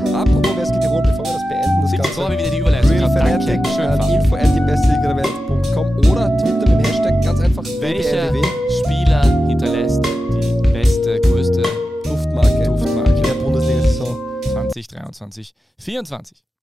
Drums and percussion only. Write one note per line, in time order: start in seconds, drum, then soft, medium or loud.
0.06 closed hi-hat medium
0.26 kick medium
0.44 cross-stick loud
0.44 closed hi-hat medium
0.81 closed hi-hat medium
1.04 kick medium
1.25 closed hi-hat loud
1.63 closed hi-hat medium
2.04 cross-stick loud
2.04 closed hi-hat medium
2.44 closed hi-hat medium
2.67 kick medium
2.83 kick loud
2.83 closed hi-hat medium
3.22 kick medium
3.22 closed hi-hat medium
3.64 cross-stick medium
3.64 closed hi-hat medium
4.01 closed hi-hat medium
4.24 kick medium
4.44 kick medium
4.44 closed hi-hat medium
4.83 kick medium
4.83 closed hi-hat medium
5.24 cross-stick medium
5.24 closed hi-hat medium
5.64 closed hi-hat medium
6.03 kick loud
6.03 closed hi-hat medium
6.45 closed hi-hat medium
6.66 kick medium
6.84 cross-stick medium
6.84 closed hi-hat medium
7.22 closed hi-hat medium
7.45 kick medium
7.65 closed hi-hat medium
8.02 closed hi-hat medium
8.43 cross-stick loud
8.43 closed hi-hat medium
8.83 closed hi-hat medium
9.07 kick medium
9.23 kick loud
9.23 closed hi-hat medium
9.66 closed hi-hat medium
10.04 cross-stick loud
10.04 closed hi-hat medium
10.42 closed hi-hat medium
10.64 kick medium
10.84 kick medium
10.84 closed hi-hat medium
11.23 kick medium
11.23 closed hi-hat medium
11.64 cross-stick loud
11.64 closed hi-hat medium
12.04 closed hi-hat medium
12.43 kick loud
12.43 closed hi-hat medium
12.86 closed hi-hat medium
13.06 kick medium
13.24 cross-stick loud
13.24 closed hi-hat medium
13.62 open hi-hat medium
13.84 kick medium
14.05 closed hi-hat medium
14.42 closed hi-hat medium